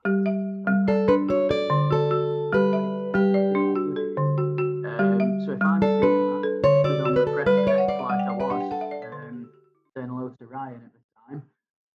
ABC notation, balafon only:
X:1
M:12/8
L:1/16
Q:3/8=97
K:Glyd
V:1 name="Balafon"
G2 e6 d4 F2 A4 F6 | G2 e6 d4 F2 A4 F6 | G2 e6 d6 A4 F6 | z d e f d e f g d e f g f e d c B A G F G F E D |]
V:2 name="Balafon" clef=bass
G,4 z2 G,4 D2 z4 D,4 F4 | G,4 z2 G,4 D2 z4 D,4 F4 | G,4 z2 G,4 D2 z4 D,4 F4 | G,4 z2 G,4 D2 z4 D,4 F4 |]